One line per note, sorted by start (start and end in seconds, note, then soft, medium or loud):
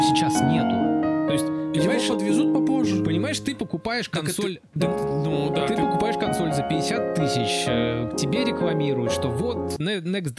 0.00 0.32 D#3 medium
0.00 0.32 D#4 medium
0.00 0.32 A#4 medium
0.00 0.35 G#5 loud
0.35 0.80 F#1 medium
0.35 0.80 F#2 medium
0.35 0.58 F#5 loud
0.56 1.04 F5 medium
0.80 1.74 D#3 medium
0.80 1.75 D#4 medium
0.80 1.75 A#4 medium
1.03 1.28 D#5 medium
1.28 1.78 C#5 medium
1.78 2.14 G#3 medium
1.78 2.20 D#4 soft
1.78 2.19 G#4 soft
1.78 4.32 C5 medium
2.29 2.66 D#3 medium
2.83 3.17 G#2 medium
4.81 5.28 C#2 medium
4.81 5.31 G#4 medium
4.81 5.53 C#5 medium
5.31 5.75 F3 soft
5.31 5.75 C#4 soft
5.31 5.75 G#4 medium
5.54 5.77 C#5 medium
5.54 5.76 F5 medium
5.78 6.21 F3 soft
5.78 6.21 C#4 soft
5.78 6.22 G#4 soft
5.78 6.22 F5 medium
5.78 6.25 G#5 medium
6.25 6.71 C#2 medium
6.25 6.48 D#5 medium
6.25 6.48 F#5 medium
6.49 6.94 C#5 medium
6.49 6.96 F5 medium
6.72 7.16 F3 soft
6.72 7.16 C#4 soft
6.72 7.16 G#4 soft
6.96 7.19 C5 medium
6.96 7.20 D#5 medium
7.20 7.64 F3 soft
7.20 7.64 C#4 soft
7.20 7.64 G#4 soft
7.20 7.64 C#5 medium
7.20 7.67 F5 medium
7.66 8.12 D#2 medium
7.66 8.33 C5 medium
7.66 8.37 D#5 medium
8.13 8.57 F#3 soft
8.13 8.57 C4 soft
8.13 8.58 G#4 soft
8.36 8.59 A#4 medium
8.36 8.60 C#5 medium
8.60 9.04 F#3 soft
8.60 9.05 C4 soft
8.60 9.05 G#4 medium
8.60 9.08 C5 medium
9.06 9.54 F2 medium
9.06 9.55 G#4 medium
9.06 9.76 C#5 medium
9.55 9.76 F3 soft
9.55 9.76 C#4 soft
9.55 9.76 G#4 soft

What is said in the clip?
сейчас нету. То есть, его подвезут попозже. понимаешь, ты покупаешь Так это- консоль... да ты- ну да, ты, ты- покупаешь консоль за 50 тысяч, э, к тебе рекламируют, что вот Next